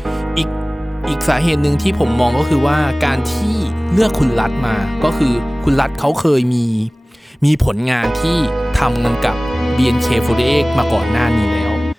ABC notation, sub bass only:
X:1
M:4/4
L:1/16
Q:1/4=60
K:G#m
V:1 name="Sub bass" clef=bass
G,,,3 G,,,3 D,,4 D,,6 | =G,,,3 G,,, G,,,4 z8 | G,,,3 G,,,3 D,,4 D,,6 |]